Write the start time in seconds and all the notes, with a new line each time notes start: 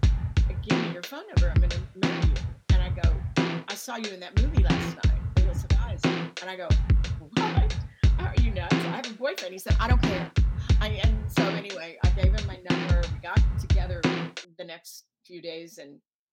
0.03 kick, closed hi-hat
0.37 kick, closed hi-hat
0.70 snare, closed hi-hat
1.03 closed hi-hat
1.37 kick, closed hi-hat
1.56 kick
1.71 closed hi-hat
2.03 snare, closed hi-hat
2.22 kick, closed hi-hat
2.36 closed hi-hat
2.69 kick, closed hi-hat
3.04 kick, closed hi-hat
3.36 snare, closed hi-hat
3.70 closed hi-hat
4.04 closed hi-hat
4.37 kick, closed hi-hat
4.57 kick
4.70 snare, closed hi-hat
5.03 kick, closed hi-hat
5.37 kick, closed hi-hat
5.70 kick, closed hi-hat
6.03 snare, closed hi-hat
6.37 closed hi-hat
6.70 kick, closed hi-hat
6.90 kick
7.04 closed hi-hat
7.37 snare, closed hi-hat
7.57 kick
7.70 closed hi-hat
8.04 kick, closed hi-hat
8.37 kick, closed hi-hat
8.70 snare, closed hi-hat
9.04 closed hi-hat
9.38 closed hi-hat
9.70 kick, closed hi-hat
9.90 kick
10.03 snare, closed hi-hat
10.36 kick, closed hi-hat
10.69 kick, closed hi-hat
11.03 kick, closed hi-hat
11.37 snare, closed hi-hat
11.70 closed hi-hat
12.04 kick, closed hi-hat
12.23 kick
12.38 closed hi-hat
12.70 snare, closed hi-hat
12.89 kick, closed hi-hat
13.03 closed hi-hat
13.37 kick, closed hi-hat
13.70 kick, closed hi-hat
14.04 snare, closed hi-hat
14.37 closed hi-hat